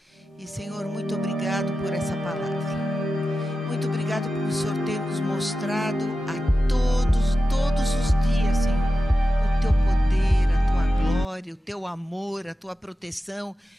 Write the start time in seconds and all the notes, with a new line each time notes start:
0.04 D#3 G3 A#3 D#4 G4 D5 G5
3.26 G#3 C4 F4 D#5
6.48 D#1 D#3 G3 A#3 D#4 D5 G5
7.09 D#1
8.09 D#1
9.10 D#1
9.70 F1 F3 G#3 C4 D#4 G#4
10.31 F1